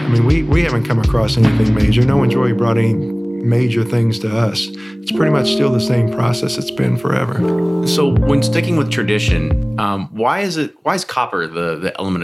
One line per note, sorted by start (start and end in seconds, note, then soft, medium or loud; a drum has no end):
0.00 1.34 D3 medium
0.00 1.36 C4 medium
0.00 1.38 D#4 medium
0.00 1.40 F#4 medium
0.15 shaker soft
0.29 kick medium
0.29 closed hi-hat medium
0.29 shaker soft
0.52 0.64 D2 medium
0.52 kick loud
0.52 shaker soft
0.68 shaker medium
0.90 shaker soft
1.04 1.35 C2 medium
1.04 kick medium
1.04 closed hi-hat medium
1.04 shaker soft
1.28 shaker soft
1.39 1.92 A#1 medium
1.39 2.15 A#2 medium
1.39 2.16 A3 medium
1.43 2.17 C4 medium
1.43 2.13 D4 medium
1.43 snare loud
1.43 shaker medium
1.65 shaker soft
1.80 kick medium
1.80 closed hi-hat medium
1.80 shaker soft
2.01 2.15 F1 medium
2.01 shaker soft
2.11 5.09 G3 medium
2.11 5.11 D4 medium
2.18 5.13 F4 medium
2.18 2.27 A4 medium
2.29 5.19 A#4 medium
5.11 7.34 A3 medium
5.11 7.36 F4 medium
5.18 7.38 G4 medium
5.22 7.40 D#5 medium
7.38 8.15 F3 medium
7.38 8.16 D#4 medium
7.38 8.17 G4 medium
7.44 8.18 A4 medium
8.10 9.80 A#2 medium
8.10 9.80 A3 medium
8.17 8.25 C#4 soft
8.17 kick loud
8.22 9.80 D4 medium
8.22 9.80 C5 medium
8.55 closed hi-hat medium
9.28 kick medium
9.28 closed hi-hat medium
9.51 kick medium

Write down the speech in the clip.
I mean, we we haven't come across anything major. No one's really brought any major things to us. It's pretty much still the same process it's been forever. So, when sticking with tradition, um, why is it why is copper the the element